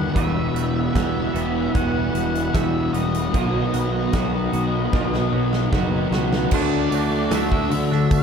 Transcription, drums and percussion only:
0.16 kick, closed hi-hat
0.56 closed hi-hat
0.96 kick, snare, closed hi-hat
1.35 closed hi-hat
1.75 kick, closed hi-hat
2.15 closed hi-hat
2.35 closed hi-hat
2.55 kick, snare, closed hi-hat
2.94 closed hi-hat
3.14 closed hi-hat
3.34 kick, closed hi-hat
3.74 closed hi-hat
4.13 kick, snare, closed hi-hat
4.53 closed hi-hat
4.93 kick, snare
5.14 snare
5.53 snare
5.73 kick, snare
6.13 snare
6.33 snare
6.51 kick, crash, tambourine
6.92 open hi-hat, tambourine
7.31 snare, open hi-hat, tambourine
7.52 kick
7.71 open hi-hat, tambourine
7.92 snare
8.11 kick, open hi-hat, tambourine

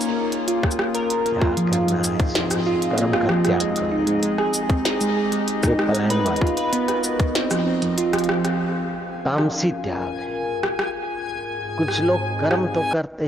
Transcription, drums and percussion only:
0.01 closed hi-hat, cabasa
0.32 closed hi-hat
0.48 closed hi-hat
0.63 kick, cross-stick
0.71 cabasa
0.79 cross-stick
0.95 closed hi-hat
1.10 closed hi-hat
1.26 closed hi-hat
1.42 kick
1.57 closed hi-hat
1.73 closed hi-hat
1.88 closed hi-hat
2.04 cabasa
2.20 kick, closed hi-hat
2.35 snare, closed hi-hat
2.51 cross-stick, closed hi-hat, cabasa
2.82 closed hi-hat
2.98 closed hi-hat
3.13 cross-stick
3.29 cross-stick
3.45 cross-stick, closed hi-hat
3.60 closed hi-hat
3.76 closed hi-hat
4.07 closed hi-hat
4.23 closed hi-hat
4.38 cross-stick
4.54 cabasa
4.70 kick, closed hi-hat
4.85 snare, closed hi-hat
5.01 closed hi-hat, cabasa
5.32 closed hi-hat
5.48 closed hi-hat
5.63 kick, cross-stick, cabasa
5.79 cross-stick
5.95 closed hi-hat
6.10 closed hi-hat
6.26 closed hi-hat
6.36 closed hi-hat
6.41 kick
6.47 closed hi-hat
6.57 closed hi-hat
6.73 closed hi-hat
6.88 cross-stick, closed hi-hat
7.04 cabasa
7.20 kick, closed hi-hat
7.35 snare, closed hi-hat
7.51 cross-stick, closed hi-hat, cabasa
7.82 closed hi-hat
7.98 closed hi-hat
8.13 cross-stick, closed hi-hat
8.19 closed hi-hat
8.24 closed hi-hat
8.29 cross-stick
8.45 cross-stick, closed hi-hat
9.38 cross-stick
10.63 cross-stick
10.79 cross-stick
11.88 cross-stick
12.51 cross-stick

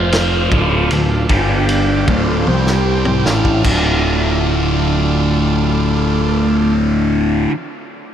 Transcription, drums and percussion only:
0.12 snare, ride
0.52 kick, ride
0.91 ride
1.29 kick, ride
1.69 ride
2.08 kick, ride
2.47 high tom
2.67 snare
3.05 mid tom
3.26 snare
3.45 kick
3.64 kick, crash

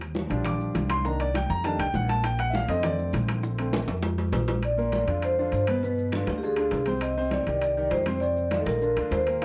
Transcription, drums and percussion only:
0.01 high bongo, high conga, high timbale, maracas
0.15 high bongo, high conga, maracas
0.30 high conga, high timbale, maracas
0.45 high bongo, high conga, low conga, high timbale, maracas
0.59 high bongo, high conga, maracas
0.75 high bongo, low bongo, high conga, high timbale, maracas
0.90 high bongo, high conga, high timbale, maracas
1.05 high bongo, high conga, maracas
1.19 high bongo, high conga, high timbale, maracas
1.34 high bongo, high conga, high timbale, maracas
1.50 high conga, maracas
1.64 high bongo, high conga, high timbale, maracas
1.79 high bongo, high conga, high timbale, maracas
1.94 high bongo, low bongo, high conga, maracas
2.09 high bongo, high conga, high timbale, maracas
2.24 high bongo, high conga, high timbale, maracas
2.38 high bongo, high conga, high timbale, maracas
2.53 high bongo, high conga, maracas
2.69 high conga, high timbale, maracas
2.83 high bongo, high conga, low conga, high timbale, maracas
2.99 high bongo, high conga, maracas
3.13 high bongo, low bongo, high conga, high timbale, maracas
3.28 high bongo, high conga, high timbale, maracas
3.43 high bongo, high conga, maracas
3.58 high bongo, high conga, high timbale, maracas
3.73 high bongo, high conga, high timbale, maracas
3.88 high conga, high timbale, maracas
4.03 high bongo, high conga, low timbale, maracas
4.18 high bongo, high conga, low timbale, maracas
4.33 high bongo, low bongo, high conga, low timbale, maracas
4.48 high bongo, high conga, low timbale, maracas
4.63 high conga, high timbale, maracas
4.79 high conga, maracas
4.92 high conga, high timbale, maracas
5.08 high conga, high timbale, maracas
5.22 high conga, high timbale, maracas
5.38 high conga, maracas
5.52 high conga, high timbale, maracas
5.67 high conga, high timbale, maracas
5.83 high conga, maracas
5.98 high conga, maracas
6.12 high conga, high timbale, maracas
6.27 high conga, high timbale, maracas
6.43 high conga, maracas
6.57 high conga, high timbale, maracas
6.71 high conga, high timbale, low timbale, maracas
6.86 high conga, high timbale, maracas
7.01 high conga, high timbale, maracas
7.17 high conga, maracas
7.31 high conga, high timbale, maracas
7.46 high conga, high timbale, maracas
7.61 high conga, high timbale, maracas
7.77 high conga, maracas
7.91 high conga, high timbale, low timbale, maracas
8.06 high conga, high timbale, maracas
8.22 high conga, maracas
8.37 high conga, maracas
8.51 high conga, high timbale, maracas
8.67 high conga, high timbale, maracas
8.82 high conga, maracas
8.97 high conga, high timbale, maracas
9.12 high conga, high timbale, low timbale, maracas
9.27 high timbale, maracas

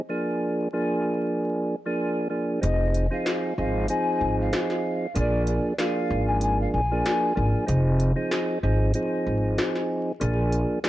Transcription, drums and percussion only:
2.63 closed hi-hat
2.94 closed hi-hat
3.26 snare, closed hi-hat
3.88 closed hi-hat
4.53 snare, closed hi-hat
4.70 snare
5.16 closed hi-hat
5.47 closed hi-hat
5.79 snare, closed hi-hat
6.41 closed hi-hat
7.06 snare, closed hi-hat
7.68 closed hi-hat
8.00 closed hi-hat
8.31 snare, closed hi-hat
8.94 closed hi-hat
9.58 snare, closed hi-hat
9.75 snare
10.21 closed hi-hat
10.52 closed hi-hat
10.84 snare, closed hi-hat

